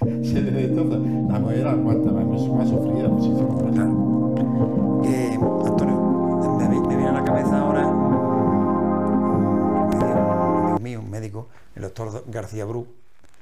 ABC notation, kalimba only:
X:1
M:4/4
L:1/16
Q:"Swing 16ths" 1/4=89
K:Cm
V:1 name="Kalimba"
B, z C2 E2 B, z C2 E2 B, z C2 | E2 B, z C2 E2 B, z C2 E2 C z | E2 F2 C z E2 F2 C z E2 F2 | C z E2 F2 C z E2 e2 c z E z |]